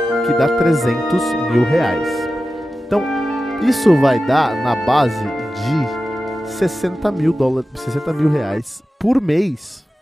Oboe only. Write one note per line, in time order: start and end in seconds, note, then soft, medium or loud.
0.10 0.83 F5 medium
0.81 1.52 D#5 loud
1.50 2.58 A#4 medium
2.92 3.69 G4 medium
3.68 4.26 A4 medium
4.24 4.46 A#4 medium
4.44 5.27 A4 medium
5.26 6.96 F4 medium
7.77 8.15 F4 medium
8.14 8.52 G4 medium
8.51 8.59 A4 medium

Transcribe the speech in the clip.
Que dá 300 mil reais. Então, isso vai dar na base de 60 mil dólares, 60 mil reais por mês.